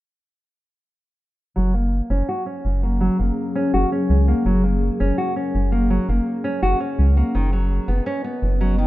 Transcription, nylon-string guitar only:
1.56 1.72 F#3 medium
1.74 2.08 A#3 medium
2.10 2.26 C#4 medium
2.29 2.45 F#4 medium
2.46 2.80 C#4 medium
2.83 2.99 A#3 medium
3.01 3.17 F#3 medium
3.19 3.53 A#3 medium
3.55 3.71 C#4 medium
3.74 3.89 F#4 medium
3.92 4.26 C#4 medium
4.28 4.44 A#3 medium
4.46 4.62 F#3 medium
4.64 4.98 A#3 medium
5.00 5.16 C#4 medium
5.18 5.34 F#4 medium
5.36 5.70 C#4 medium
5.72 5.88 A#3 medium
5.90 6.06 F#3 medium
6.09 6.43 A#3 medium
6.44 6.60 C#4 medium
6.63 6.78 F#4 medium
6.80 7.14 C#4 medium
7.17 7.33 A#3 medium
7.35 7.51 D#3 medium
7.53 7.87 F#3 medium
7.88 8.04 B3 medium
8.06 8.23 C#4 medium
8.24 8.59 B3 medium
8.61 8.77 F#3 medium
8.78 8.86 D#3 medium

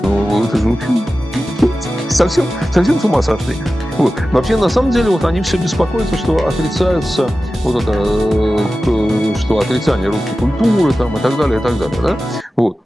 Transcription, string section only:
0.04 4.14 B3 medium
0.04 4.14 A4 medium
0.04 4.14 E5 medium
0.04 4.14 C#6 medium
0.04 4.14 D6 medium
4.17 8.28 E4 medium
4.17 8.28 F#5 medium
4.17 8.27 A5 medium
8.32 12.40 B3 medium
8.32 12.40 A4 medium
8.32 12.40 E5 medium
8.32 10.37 C#6 medium
10.39 12.40 B5 medium

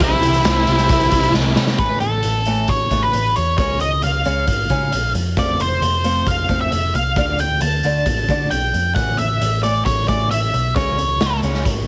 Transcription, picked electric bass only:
0.00 0.21 C2 medium
0.23 0.43 C2 medium
0.46 0.66 C2 medium
0.67 0.88 C2 medium
0.90 1.10 C2 medium
1.12 1.32 C2 medium
1.34 1.55 C2 medium
1.56 1.77 C3 medium
1.79 1.99 A1 medium
2.02 2.22 A1 medium
2.24 2.64 A1 medium
2.69 2.89 A1 medium
2.90 3.11 A1 medium
3.14 3.34 A1 medium
3.37 3.56 E2 medium
3.58 3.78 C#2 medium
3.81 4.01 C#2 medium
4.04 4.23 C#2 medium
4.26 4.46 C#2 medium
4.48 4.68 G#1 medium
4.70 4.90 C#3 medium
4.92 5.12 A#1 medium
5.14 5.35 F2 medium
5.37 5.57 F1 medium
5.59 5.80 F1 medium
5.82 6.22 F1 medium
6.26 6.47 F1 medium
6.49 6.69 F1 medium
6.71 6.92 F1 medium
6.94 7.16 C2 medium
7.16 7.36 D2 medium
7.39 7.59 D2 medium
7.61 7.81 D2 medium
7.84 8.04 D2 medium
8.06 8.26 A1 medium
8.29 8.49 D3 medium
8.52 8.71 B1 medium
8.73 8.93 F2 medium
8.96 9.16 A1 medium
9.18 9.38 A1 medium
9.41 9.81 A1 medium
9.86 10.06 A1 medium
10.08 10.28 A1 medium
10.31 10.51 A1 medium
10.54 10.73 B1 medium
10.98 11.18 C#2 medium
11.20 11.40 C#2 medium
11.43 11.63 C#2 medium
11.66 11.86 G#1 medium

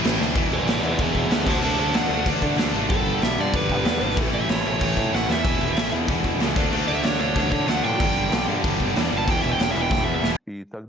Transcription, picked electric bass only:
0.04 0.18 A1 loud
0.20 0.34 D2 medium
0.36 0.50 E1 medium
0.51 0.65 E1 loud
0.67 0.81 A1 medium
0.83 0.97 E2 medium
0.99 1.13 E1 medium
1.15 1.29 E1 medium
1.31 1.45 D2 loud
1.47 1.61 D2 loud
1.62 1.76 D2 medium
1.78 1.92 D2 medium
1.93 2.08 D2 medium
2.09 2.24 D2 loud
2.26 2.40 D2 loud
2.42 2.56 D3 medium
2.57 2.71 D2 medium
2.73 2.88 G#1 loud
2.90 3.04 G1 medium
3.05 3.20 G1 loud
3.22 3.36 B1 medium
3.38 3.52 G2 medium
3.54 3.68 G1 medium
3.70 3.84 G1 medium
3.85 3.99 E2 medium
4.01 4.15 G#1 medium
4.18 4.32 A1 medium
4.33 4.47 A1 medium
4.49 4.63 A1 medium
4.65 4.79 A1 medium
4.81 4.95 A1 medium
4.97 5.11 A2 medium
5.13 5.27 A1 medium
5.29 5.43 E2 loud
5.45 5.59 E1 medium
5.61 5.75 E1 loud
5.76 5.91 A1 medium
5.92 6.06 E2 loud
6.09 6.23 E1 loud
6.24 6.39 E1 medium
6.40 6.54 C#2 medium
6.57 6.71 D2 loud
6.72 6.86 D2 medium
6.88 7.02 D2 medium
7.04 7.18 D2 medium
7.20 7.34 D2 loud
7.36 7.50 D2 medium
7.52 7.66 D3 medium
7.68 7.82 D2 medium
7.84 7.98 A2 medium
8.00 8.14 G1 loud
8.16 8.30 G1 medium
8.32 8.46 B1 loud
8.48 8.62 G2 loud
8.64 8.78 G1 medium
8.80 8.94 G1 loud
8.96 9.10 E2 loud
9.12 9.26 G1 loud
9.28 9.41 E1 medium
9.44 9.57 E1 medium
9.59 9.73 E1 loud
9.76 9.89 E1 medium
9.92 10.05 E1 loud
10.07 10.21 E2 medium
10.23 10.37 E1 medium

